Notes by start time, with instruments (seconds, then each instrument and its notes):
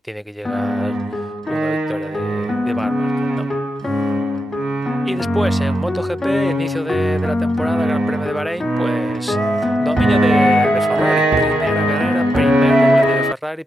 0.45 cello G#2, felt piano B3
1.13 felt piano G#4
1.47 cello D#3, felt piano D#4
2.14 cello G#2, felt piano G#4
2.49 felt piano B3
2.83 cello C#3, felt piano B3
3.50 felt piano G#4
3.84 cello G#2, felt piano C#4
4.52 cello C#3, felt piano G#4
4.86 felt piano B3
5.20 cello F#2, felt piano A#3
5.88 felt piano F#4
6.21 cello C#3, felt piano C#4
6.89 cello F#2, felt piano F#4
7.24 felt piano A#3
7.58 cello G#2, felt piano B3
8.26 felt piano G#4
8.60 cello B2, felt piano D#4
9.27 cello G#2, felt piano G#4, flute E5
9.62 felt piano B3
9.95 cello G#2, string section D#3 B3 G#4, felt piano B3, flute D#5, frame drum
10.29 flute F#5, frame drum
10.64 felt piano G#4, flute E5
10.98 cello D#3, felt piano D#4, flute D#5, frame drum
11.32 frame drum
11.59 flute E5
11.65 cello G#2, felt piano G#4, flute D#5
12.00 felt piano B3
12.34 string section C#3 E4, cello C#3, felt piano B3, flute C#5, frame drum
12.68 flute E5, frame drum
13.01 felt piano G#4, flute D#5